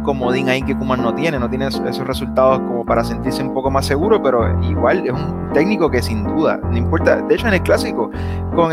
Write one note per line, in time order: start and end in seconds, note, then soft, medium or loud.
0.00 0.17 D2 medium
0.22 0.47 G3 medium
0.22 0.47 A3 soft
0.22 0.47 C4 soft
0.22 0.47 F4 medium
0.61 0.93 D2 medium
0.98 1.23 G3 medium
0.98 1.23 A3 medium
0.98 1.23 C4 medium
0.98 1.23 F4 medium
1.36 1.68 D2 medium
1.73 1.98 G3 soft
1.73 1.99 A3 medium
1.73 1.98 C4 soft
1.73 1.98 F4 medium
2.12 2.44 D2 medium
2.49 2.74 G3 medium
2.49 2.74 A3 soft
2.49 2.74 C4 medium
2.49 2.74 F4 medium
2.87 3.19 A#1 medium
2.87 3.19 A#2 medium
3.25 3.50 G#3 medium
3.25 3.50 A#3 medium
3.25 3.50 C4 soft
3.25 3.50 D#4 medium
3.64 3.96 F1 medium
4.02 4.26 G#3 medium
4.02 4.26 A#3 medium
4.02 4.26 C4 medium
4.02 4.26 D#4 medium
4.39 4.71 F1 medium
4.39 4.71 F2 medium
4.76 5.01 G#3 medium
4.76 5.01 A#3 soft
4.76 5.01 C4 soft
4.76 5.01 D#4 medium
5.13 5.45 F1 medium
5.13 5.45 F2 medium
5.50 5.75 G#3 medium
5.50 5.76 A#3 medium
5.50 5.76 C4 medium
5.50 5.76 D#4 medium
5.87 6.20 F1 medium
6.25 6.50 G#3 medium
6.25 6.51 A#3 soft
6.25 6.51 C4 medium
6.25 6.51 D#4 medium
6.62 6.95 F1 medium
6.62 6.96 F2 medium
7.00 7.26 G#3 medium
7.00 7.26 A#3 medium
7.00 7.26 C4 medium
7.00 7.26 D#4 medium
7.37 7.71 F1 medium
7.76 8.02 G#3 medium
7.76 8.01 A#3 soft
7.76 8.02 C4 soft
7.76 8.02 D#4 medium
8.13 8.46 F1 medium
8.52 8.65 G#3 medium
8.52 8.65 A#3 medium
8.52 8.65 C4 medium
8.52 8.65 D#4 medium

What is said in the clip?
comodín ahí que Kuman no tiene, no tiene esos resultados como para sentirse un poco más seguro, pero igual es un técnico que sin duda, no importa, de hecho en el clásico, con